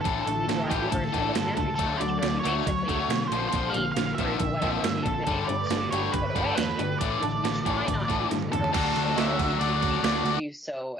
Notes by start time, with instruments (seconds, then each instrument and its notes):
Already playing: string machine D4 A4
0.01 overdriven electric guitar A2 D3 E3, lead electric guitar A4, closed hi-hat
0.05 picked electric bass A1, string machine E5 A5, kick
0.22 lead electric guitar A4
0.27 picked electric bass A1, overdriven electric guitar A2 D3, clean electric guitar A3 D4 E4 A4, closed hi-hat
0.47 picked electric bass A1, overdriven electric guitar A2 D3, snare, closed hi-hat
0.67 picked electric bass A1, overdriven electric guitar A2 D3 E3, clean electric guitar E4 A4, lead electric guitar G4, kick
0.71 clean electric guitar A3 D4, closed hi-hat
0.89 picked electric bass A1, overdriven electric guitar A2 D3, lead electric guitar A4, kick, closed hi-hat
1.04 snare
1.12 picked electric bass A1, overdriven electric guitar A2 D3 E3, clean electric guitar A3 D4 E4 A4, kick, closed hi-hat
1.35 picked electric bass G2, overdriven electric guitar A2 D3, snare, closed hi-hat
1.55 picked electric bass C#2, overdriven electric guitar A2 D3, clean electric guitar A3 D4 E4 A4, lead electric guitar A4, kick, closed hi-hat
1.75 picked electric bass D2, overdriven electric guitar D3 F#3, lead electric guitar A4, kick, closed hi-hat
1.80 overdriven electric guitar A3, string machine F#5
1.97 picked electric bass D2, clean electric guitar D3 A3 D4 F#4, overdriven electric guitar D3, lead electric guitar D5, closed hi-hat
2.02 overdriven electric guitar F#3
2.19 picked electric bass D2, overdriven electric guitar D3 F#3, lead electric guitar D5, snare, closed hi-hat
2.39 clean electric guitar F#4, lead electric guitar C#5
2.44 picked electric bass D2, overdriven electric guitar D3 F#3 A3, clean electric guitar D3 A3 D4, closed hi-hat
2.66 picked electric bass D2, overdriven electric guitar D3 F#3, kick, closed hi-hat
2.79 snare
2.87 picked electric bass D2, overdriven electric guitar D3 F#3 A3, clean electric guitar D3 A3 D4 F#4, kick, closed hi-hat
3.08 picked electric bass B2, overdriven electric guitar D3 F#3, snare, closed hi-hat
3.28 picked electric bass A#1, clean electric guitar C4 F4, lead electric guitar C5
3.32 overdriven electric guitar A#2 D3 F3, clean electric guitar D3 A#3, string machine F4 A#4 C6, closed hi-hat
3.49 lead electric guitar C5, closed hi-hat
3.53 picked electric bass A#1, overdriven electric guitar A#2 D3 F3, kick
3.70 lead electric guitar F5
3.74 picked electric bass A#1, overdriven electric guitar A#2 D3, clean electric guitar D3 A#3 C4 F4, closed hi-hat
3.92 lead electric guitar F5
3.96 picked electric bass A#1, overdriven electric guitar A#2 D3, snare, closed hi-hat
4.15 picked electric bass A#1, clean electric guitar A#3 C4 F4, lead electric guitar E5, kick, closed hi-hat
4.19 overdriven electric guitar A#2 D3 F3, clean electric guitar D3
4.40 picked electric bass A#1, overdriven electric guitar A#2 D3, kick, closed hi-hat
4.61 picked electric bass A#1, overdriven electric guitar A#2 D3 F3, clean electric guitar D3 A#3 C4 F4, kick, closed hi-hat
4.83 picked electric bass G2, overdriven electric guitar A#2 D3, snare, closed hi-hat
5.03 picked electric bass A#1, overdriven electric guitar A#2 D3, clean electric guitar D3 A#3 C4 F4, lead electric guitar A4, kick, closed hi-hat
5.24 picked electric bass G1, overdriven electric guitar G2 D3 G3, lead electric guitar A4, string machine A4 D5 G5 B5, kick, closed hi-hat
5.44 clean electric guitar G4 B4, lead electric guitar D5
5.49 picked electric bass G1, overdriven electric guitar G2 D3, clean electric guitar A3 D4, closed hi-hat
5.67 picked electric bass G1, overdriven electric guitar G2 D3, lead electric guitar D5, snare, closed hi-hat
5.91 picked electric bass G1, overdriven electric guitar G2 D3 G3, clean electric guitar A3 D4 G4 B4, lead electric guitar C#5, closed hi-hat
6.12 picked electric bass G1, overdriven electric guitar G2 D3, lead electric guitar B4, kick, closed hi-hat
6.34 picked electric bass G1, overdriven electric guitar G2 D3 G3, clean electric guitar A3 D4 G4 B4, kick, closed hi-hat
6.45 lead electric guitar A4
6.55 picked electric bass E2, overdriven electric guitar G2 D3, lead electric guitar B4, snare, closed hi-hat
6.78 picked electric bass G1, overdriven electric guitar G2 D3, clean electric guitar A3 D4 G4 B4, closed hi-hat
6.99 picked electric bass A1, overdriven electric guitar A2 D3 E3, lead electric guitar D5, kick, closed hi-hat
7.03 string machine E5 D6
7.21 picked electric bass A1, overdriven electric guitar A2 D3, clean electric guitar A3 D4 E4 A4, closed hi-hat
7.44 picked electric bass A1, overdriven electric guitar A2 D3, snare, closed hi-hat
7.65 picked electric bass A1, overdriven electric guitar A2 D3 E3, clean electric guitar A3 D4 E4 A4, kick, closed hi-hat
7.87 picked electric bass A1, overdriven electric guitar A2 D3, kick, closed hi-hat
8.00 snare
8.08 picked electric bass A1, overdriven electric guitar A2 D3 E3, clean electric guitar A3 D4 E4 A4, kick, closed hi-hat
8.31 picked electric bass G2, overdriven electric guitar A2 D3, snare, closed hi-hat
8.42 high tom
8.52 picked electric bass E2, overdriven electric guitar A2 D3, clean electric guitar A3 D4 E4 A4, lead electric guitar A4, closed hi-hat, mid tom
8.64 floor tom
8.73 picked electric bass D2, clean electric guitar D3 A3 D4 F#4, overdriven electric guitar D3 F#3 A3 D4 F#4, lead electric guitar A4, kick, crash, ride
8.96 picked electric bass D2, ride
9.08 snare
9.16 picked electric bass D2, clean electric guitar D3 A3 D4 F#4, overdriven electric guitar F#3 A3 D4 F#4, lead electric guitar E5, snare, ride
9.39 picked electric bass D2, kick, ride
9.59 picked electric bass D2, overdriven electric guitar D3 F#3 A3 D4 F#4, lead electric guitar D5, ride
9.82 clean electric guitar A3 D4 F#4, overdriven electric guitar A3 D4 F#4, kick, ride
10.03 picked electric bass D2, clean electric guitar D3 A3 D4 F#4, overdriven electric guitar F#3 A3 D4 F#4, lead electric guitar D5, snare, ride
10.24 picked electric bass D2, overdriven electric guitar A3 D4 F#4, clean electric guitar A3 D4 F#4, ride